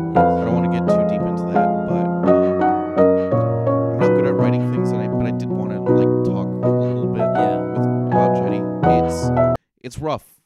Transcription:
Already playing: E2 E3 G3 F#5
0.15 F2 B4 F5
0.51 F3
0.87 G#3 D#5
1.20 F3
1.54 G#3 F5
1.90 F3
2.23 F#2 F#4
2.28 D#5
2.59 D#4 F#5
2.97 F#2 A#4 D#5
3.31 A#2 C#5
3.67 C#4 C#5
4.01 F#3 D#4 B4
4.39 B2
4.76 F#3
5.12 B2
5.50 F#3
5.86 B2 D#4 F#4 B4
6.26 F#3
6.63 B2 F#4 B4 D#5
7.02 F#3
7.19 E5
7.35 D#4 B4 D#5 F#5
7.76 B2
8.12 F#3 B4 D#5 G#5
8.48 D#4
8.83 E2 B4 D#5 F#5
9.22 B2
9.37 E5

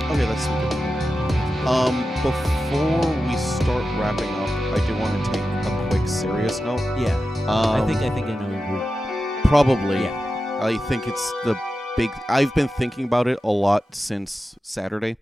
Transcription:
Already playing: D2 F#3 A3 C4 D4 F#4 A4 C5 F#5 A5 D6
0.13 D2 D3 F#3 A3 C4, kick, tambourine
0.17 D4 A4
0.43 D2 C4, tambourine
0.57 floor tom
0.71 D2 F#4, snare, tambourine
1.00 D2 C4, floor tom, tambourine
1.15 floor tom
1.29 D2 D3 F#3 C4 D4 A4, kick, floor tom, tambourine
1.58 A3
1.73 floor tom
1.86 F#3 C4 D4 A4, snare, tambourine
2.15 D2 C4 D4 F#4 A4, tambourine
2.43 D2 D3 F#3 A3 C4 D4 A5, kick, tambourine
2.48 A4
2.74 D2 C4, tambourine
2.89 floor tom
3.02 D2 F#4, snare, tambourine
3.31 D2 C4, floor tom, tambourine
3.46 floor tom
3.59 G1 G2 D3 F#3 B3 D4 B4 D5, kick, floor tom, tambourine
3.90 B3
4.04 floor tom
4.17 F#3 B3 D4 B4 B5, snare, tambourine
4.46 G1 F#3 B3 D4 F#4 B4, tambourine
4.75 G1 G2 D3 F#3 B3 D4, kick, tambourine
4.79 B4
5.04 G1 D4, tambourine
5.20 floor tom
5.33 G1 F#4, snare, tambourine
5.62 G1 D4, floor tom, tambourine
5.77 floor tom
5.91 G1 F#3 E6, kick, floor tom, tambourine
6.20 B3
6.35 floor tom
6.48 D4, snare, tambourine
6.77 G1 F#4, tambourine
7.06 G1 B3, kick, tambourine
7.35 G1 D4, tambourine
7.50 floor tom
7.64 G1 F#4, snare, tambourine
7.93 G1 D4, floor tom, tambourine
8.07 floor tom
8.22 A3 C5 F#5 A5 D6
8.51 A3
8.80 C4
9.08 F#4
9.37 A3
9.66 C4
9.95 F#4
10.24 C4
10.53 B4 G5 D6

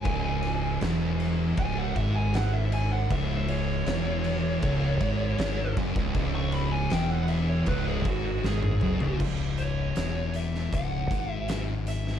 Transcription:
Already playing: G#5
0.05 C#1 C#2, kick, ride
0.43 ride
0.81 E1 E2, snare, ride
1.20 ride
1.57 C#1 C#2 G#5, kick, ride
1.78 F#5
1.96 G#1 G#2 E5, kick, ride
2.16 G#5
2.34 F#5, snare, ride
2.53 E5
2.72 G#5, ride
2.93 F#5
3.10 C#1 C#2 E5, kick, ride
3.48 C#5, ride
3.86 E1 E2, snare, ride
4.24 ride
4.62 C#1 C#2, kick, ride
5.00 G#1 G#2, kick, ride
5.38 G#1 G#2, snare, ride
5.77 F#1 F#2, kick, ride
5.96 C#1 C#2, kick
6.14 C#1 C#2, kick, ride
6.35 C#6
6.52 B5, ride
6.72 G#5
6.90 E1 E2 G5, snare, ride
7.10 F#5
7.28 E5, ride
7.49 C#5
7.66 C#1 C#2 B4, kick, ride
7.87 G#4
8.05 G#1 G#2 F#4, kick, ride
8.43 G#1 G#2 G#4, snare
8.63 high tom
8.81 F#1 F#2, mid tom
9.00 C#1 C#2, floor tom
9.20 C#1 C#2, kick, crash
9.58 C#5, closed hi-hat
9.96 E1 E2, snare, closed hi-hat
10.34 E5, closed hi-hat
10.55 snare
10.72 C#1 C#2 F#5, kick, closed hi-hat
11.10 G#1 G#2, kick, closed hi-hat
11.31 E5
11.48 E5, snare, closed hi-hat
11.87 E5, closed hi-hat
12.07 snare

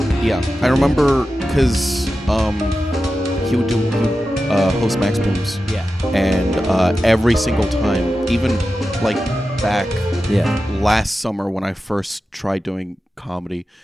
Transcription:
0.01 E4
0.09 G2 D#3 G3 C#4 F4, kick, crash
0.33 D#4
0.43 D#2, kick, hi-hat pedal, ride
0.47 D4
0.63 D#3 G3 C#4 F4
0.76 G#1 C4, kick, ride
0.97 D#4, snare
1.08 A#1 G4, kick, hi-hat pedal, ride
1.30 E4
1.40 D#2 D#3 G3 C#4 F4, kick, ride
1.62 kick
1.74 C2, kick, hi-hat pedal, ride
1.95 ride
2.06 C#2, kick, snare, ride
2.27 kick
2.38 D#2, kick, hi-hat pedal, ride
2.51 C#2
2.60 A#1 D#4 D#5, ride
2.71 E2, kick, ride
2.92 C#4 G4 A#4 C#5, snare
3.04 F#2, kick, hi-hat pedal, ride
3.25 ride
3.38 G2 A#3 E4 G4 A#4, kick
3.70 A2, kick, hi-hat pedal, ride
3.91 G#3 C4 D4 G#4 A#4 D5, ride
4.04 A#2, kick, ride
4.26 C#4 C#5
4.36 D3, kick, hi-hat pedal, ride
4.57 D3, snare, ride
4.69 C3 A#4, kick, ride
4.73 A#3 D4 F4
4.90 G#3 C4 D4
5.02 G#2, kick, hi-hat pedal, ride
5.20 G3 A#3 D#4, ride
5.35 G2, kick, ride
5.67 F2, kick, hi-hat pedal, ride
5.88 ride
6.00 D#2 C4 D#4 C5, kick, ride
6.04 G4
6.22 A#3 D#4 G4 A#4
6.32 C2, kick, hi-hat pedal, ride
6.52 C2 F3 A3 D#4 F4 G4 A4, ride
6.64 F2, kick, ride
6.97 D#2, kick, hi-hat pedal, ride
7.30 D2 A4 C5, kick, ride
7.34 D#4 D#5
7.51 F3 A3 D4 D#4 G4 D5
7.62 C2, kick, hi-hat pedal, ride
7.83 G#3 C4 D4 F4 G#4 C5
7.95 A#1, kick, ride
8.27 F2, kick, hi-hat pedal, ride
8.48 C5, snare
8.60 G2 B4, kick, ride
8.81 C#5, snare
8.93 A#2 F5, kick, hi-hat pedal, ride
9.04 snare
9.13 A#3 D#4 G4 D5, snare
9.26 C3 D#5, kick, ride
9.49 D5
9.58 A#2 C5, kick, hi-hat pedal, ride
9.79 A#4, ride
9.91 F2 A4, kick, ride
10.12 F4, snare
10.24 A2, kick, hi-hat pedal, ride
10.44 G#3 C4 D4, snare
10.57 D2, kick, ride
10.90 C2, kick, hi-hat pedal, ride

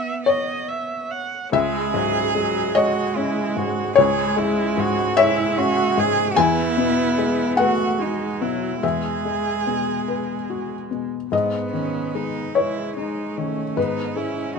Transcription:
Already playing: B3 C#4 B4 E5
0.26 C#5 D#5
0.69 E5
1.11 F#5
1.52 C#2 G#3 G#4 E5
1.94 G#2 F#3
2.35 F#3 G#3
2.75 G#3 F#4 C#5 D#5
3.16 C#4 E4
3.57 G#2 F#4
3.96 C#2 G#3 G#4 C#5
4.37 G#3 E4
4.78 G#2 F#4
5.16 G#3 E4 C#5 E5
5.58 C#4 F#4
5.98 G#2 G#4
6.36 E2 B3 E4 G#5
6.77 B2
7.18 G#3
7.57 A3 F#4 B4 F#5
8.00 G#3 D#4 F#4
8.41 B2 F#3 E4
8.82 E2 G#3 G#4 E5
9.25 G#3
9.67 B2
10.08 B4
10.50 F#4
10.91 B2
11.32 G#2 B3 D#5
11.73 D#3 C#4
12.15 G#3 D#4
12.55 G#3 E4 B4 C#5
12.97 G#3 D#4
13.38 D#3 A3 C#4
13.77 G#2 B3 D#4 B4
14.16 G#3 C#4 E4

